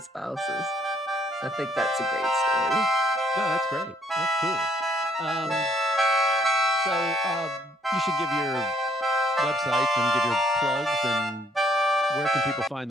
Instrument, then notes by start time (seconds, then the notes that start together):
bandoneon
0.36 D5 G5
0.84 G5
1.07 D5 G5
1.32 F5
1.41 G5
1.53 F5
1.76 C5 E5 G5
2.23 E5 G5 A#5
2.70 E5 G5 C6
3.16 C5 E5 G5
4.02 C#6
4.10 E5 G#5 B5
4.58 B5
4.81 E5 G#5 B5
5.05 G#5
5.15 A#5
5.27 G#5
5.50 C#5 E5 A5
5.98 E5 G5 C#6
6.44 G5 C#6 E6
6.91 C#5 E5 A5
7.84 E5 G5 C6
8.31 C6
8.54 C5 E5 A5
8.78 G5
9.02 C5 E5 G5
9.37 D5 F5 A5
9.71 F5 A5 C6
10.30 D5 F5 A#5
10.75 A5
10.86 F5 A5 D6
11.56 D5 G5
12.02 G5
12.25 C#5 E5 G5
12.49 F5
12.60 C#5 E5 G5